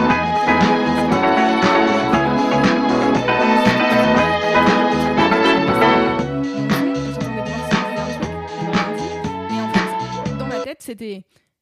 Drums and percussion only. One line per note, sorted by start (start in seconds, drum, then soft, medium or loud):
0.10 kick loud
0.10 closed hi-hat medium
0.24 snare soft
0.35 open hi-hat medium
0.49 closed hi-hat soft
0.61 kick loud
0.61 snare loud
0.61 clap medium
0.61 closed hi-hat medium
0.86 open hi-hat medium
0.99 closed hi-hat soft
1.12 kick loud
1.12 closed hi-hat medium
1.37 open hi-hat medium
1.49 closed hi-hat soft
1.62 kick loud
1.62 snare loud
1.62 clap loud
1.62 closed hi-hat medium
1.87 open hi-hat medium
2.00 closed hi-hat medium
2.13 kick loud
2.13 closed hi-hat medium
2.38 open hi-hat medium
2.51 closed hi-hat soft
2.64 kick loud
2.64 snare loud
2.64 clap medium
2.64 closed hi-hat medium
2.89 open hi-hat medium
3.01 closed hi-hat soft
3.15 kick loud
3.15 closed hi-hat medium
3.40 open hi-hat medium
3.52 closed hi-hat soft
3.65 kick loud
3.65 snare loud
3.65 clap loud
3.65 closed hi-hat medium
3.91 open hi-hat medium
4.03 closed hi-hat medium
4.16 kick loud
4.16 closed hi-hat medium
4.41 open hi-hat medium
4.54 closed hi-hat soft
4.67 kick loud
4.67 snare loud
4.67 clap medium
4.67 closed hi-hat medium
4.91 open hi-hat medium
5.04 closed hi-hat soft
5.18 kick loud
5.18 snare medium
5.31 snare medium
5.55 high tom medium
5.68 kick loud
5.68 mid tom loud
5.93 floor tom loud
6.06 floor tom loud
6.19 kick loud
6.19 closed hi-hat medium
6.43 open hi-hat soft
6.57 closed hi-hat soft
6.70 kick loud
6.70 snare loud
6.70 clap medium
6.70 closed hi-hat medium
6.94 open hi-hat medium
7.08 closed hi-hat soft
7.20 kick loud
7.20 closed hi-hat medium
7.46 open hi-hat medium
7.58 closed hi-hat soft
7.71 kick loud
7.71 snare loud
7.71 clap loud
7.71 closed hi-hat medium
7.96 open hi-hat medium
8.09 closed hi-hat soft
8.22 kick loud
8.22 closed hi-hat medium
8.48 open hi-hat medium
8.61 closed hi-hat soft
8.73 kick loud
8.73 snare loud
8.73 clap medium
8.73 closed hi-hat medium
8.98 open hi-hat medium
9.11 closed hi-hat soft
9.24 kick loud
9.24 closed hi-hat medium
9.49 open hi-hat medium
9.61 closed hi-hat soft
9.74 kick loud
9.74 snare loud
9.74 clap loud
9.74 closed hi-hat medium
9.99 open hi-hat medium
10.12 closed hi-hat soft
10.25 kick loud
10.25 closed hi-hat medium
10.51 open hi-hat medium